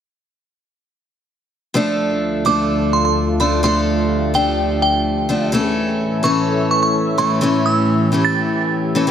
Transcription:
1.74 D2 D3 F3 A3 D4 F4 A4
2.45 F3 A3 D4 A4 D6
2.93 C6
3.05 C6
3.40 F3 A3 D4 A4 C6
3.63 F3 A3 D4 G4 A4 C6
4.34 F3 A3 D4 A4 G5
4.82 G5
5.29 F3 A3 D4 A4
5.52 A2 E3 A3 C#4 A4 E5
6.23 E3 A3 C#4 A4 C#6
6.71 C#6
6.83 C#6
7.18 E3 A3 C#4 A4 C#6
7.41 E3 A3 C#4 G4 A4
7.66 E6
8.12 E3 A3 C#4 A4
8.25 A6
8.95 E3 A3 C#4 A4
9.07 E3 A3

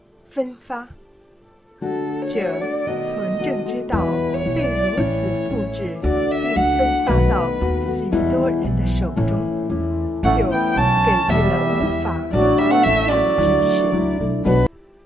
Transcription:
1.81 D3 A3 D4 F#4 A4
2.22 C#5
2.33 D3 A3 D4 F#4
2.60 A3 D4 F#4 D5
2.86 B2 D#3 A3 B3 F#4 D#5
3.39 D#3 A3 B3 F#4
3.65 A3 B3 F#4
3.92 E2 B2 E3 G3 B3 E4 B4
4.34 C#5
4.44 B1 E3 G3 B3 E4
4.63 D5
4.97 A1 A2 E3 A3 C#4 E4 C#5
5.50 A1 E3 A3 C#4 E4
6.02 D2 D3 A3 D4 F#4 D5
6.31 E5
6.54 C#2 D3 A3 D4 F#4 F#5
6.81 A3 D4 F#4
7.08 B1 B2 D#3 A3 B3 F#4 B4
7.60 D#2 D#3 A3 B3 F#4
7.86 A3 B3 F#4
8.12 E2 B2 E3 G3 B3 E4
8.63 B1 E3 G3 B3 E4
9.16 A1 A2 E3 A3 C#4 E4
9.70 E2 E3 A3 C#4 E4
10.23 A1 A2 E3 A3 C#4 E4 F#5
10.51 B3 G5
10.76 B1 E3 A3 C#4 E4 A5
11.28 E1 E2 B2 E3 G3 B3 E4 E5
11.81 E2 E3 G3 B3 E4
12.32 A1 A2 D3 F#3 A3 D4 F#4 D5
12.59 G3 E5
12.71 A3 F#5
12.84 A1 E3 A3 C#4 E4 E5
13.09 F#3 C#4 E4 D5
13.14 A3
13.38 D2 D3 F#3 A3 D4 E4
13.92 C#2 F#3 A3 D4 E4
14.19 B1 A3 D4 E4
14.45 B1 B2 F#3 B3 D4 F#4 B4

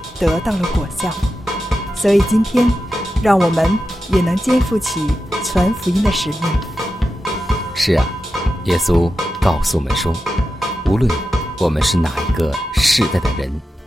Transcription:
0.04 closed hi-hat
0.15 closed hi-hat
0.27 kick, cross-stick, closed hi-hat, low agogo
0.51 closed hi-hat
0.63 cross-stick, closed hi-hat, low agogo
0.75 kick, closed hi-hat
0.99 closed hi-hat, low agogo
1.11 closed hi-hat
1.23 kick, closed hi-hat
1.47 cross-stick, closed hi-hat, low agogo
1.60 closed hi-hat
1.71 kick, cross-stick, closed hi-hat, low agogo
1.96 closed hi-hat
2.08 closed hi-hat
2.20 kick, cross-stick, closed hi-hat, low agogo
2.44 closed hi-hat
2.57 cross-stick, closed hi-hat, low agogo
2.68 kick, closed hi-hat
2.92 cross-stick, closed hi-hat, low agogo
3.05 closed hi-hat
3.16 kick, closed hi-hat
3.40 cross-stick, closed hi-hat, low agogo
3.53 closed hi-hat
3.64 kick, cross-stick, closed hi-hat, low agogo
3.89 closed hi-hat
4.01 closed hi-hat
4.13 kick, cross-stick, closed hi-hat, low agogo
4.37 closed hi-hat
4.49 cross-stick, closed hi-hat, low agogo
4.61 kick, closed hi-hat
4.85 closed hi-hat, low agogo
4.97 closed hi-hat
5.08 kick, closed hi-hat
5.32 cross-stick, closed hi-hat, low agogo
5.45 closed hi-hat
5.57 kick, cross-stick, closed hi-hat, low agogo
5.82 closed hi-hat
5.95 closed hi-hat
6.05 kick, cross-stick, low agogo
6.32 closed hi-hat
6.42 cross-stick, low agogo
6.54 kick
6.77 cross-stick, closed hi-hat, low agogo
7.02 kick
7.25 cross-stick, closed hi-hat, low agogo
7.49 kick, cross-stick, low agogo
7.75 closed hi-hat
7.98 kick, cross-stick, low agogo
8.23 closed hi-hat
8.34 cross-stick, low agogo
8.46 kick
8.70 closed hi-hat, low agogo
8.94 kick
9.19 cross-stick, closed hi-hat, low agogo
9.42 kick, cross-stick, low agogo
9.66 closed hi-hat
9.90 kick, cross-stick, low agogo
10.14 closed hi-hat
10.26 cross-stick, low agogo
10.38 kick
10.62 cross-stick, closed hi-hat, low agogo
10.86 kick
11.09 cross-stick, closed hi-hat, low agogo
11.33 kick, cross-stick, low agogo
11.58 closed hi-hat
11.81 kick, cross-stick, low agogo
12.05 closed hi-hat
12.17 cross-stick, low agogo
12.29 kick
12.52 closed hi-hat, low agogo
12.77 kick
13.01 cross-stick, closed hi-hat, low agogo
13.25 kick, cross-stick, low agogo

